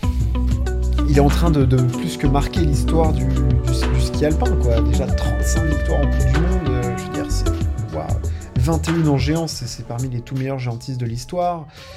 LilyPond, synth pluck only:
\new Staff \with { instrumentName = "Synth pluck" } { \time 4/4 \key b \minor \tempo 4 = 95 b16 r16 b8 fis'16 r16 d'16 fis8 d'16 r16 e'16 b16 r16 b8 | fis'16 r16 d'16 fis8 d'16 r16 e'16 b16 r16 b8 fis'16 r16 d'16 fis16~ | fis16 d'16 r16 e'16 b16 r16 b8 fis'16 r16 d'16 fis8 d'16 r16 e'16 | r1 | }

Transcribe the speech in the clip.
il est en train de, plus que marquer l'histoire du, ski alpin, quoi. Déjà 35 victoires en Coupe du Monde, euh, je veux dire, c'est. Euh, waouh 21 en géant, c'est parmi les tout meilleurs géantistes de l'histoire.